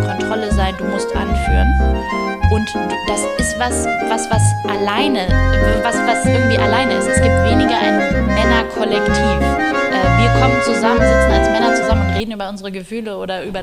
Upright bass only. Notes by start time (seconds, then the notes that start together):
0.51 C#2
1.14 D#2
1.31 C#2
1.47 C2
2.43 F2
3.39 D#2
4.33 G#1
5.28 F1
6.24 G1
7.17 F1
8.11 C2
9.08 C#2
10.03 A#1
10.97 C2
11.91 F2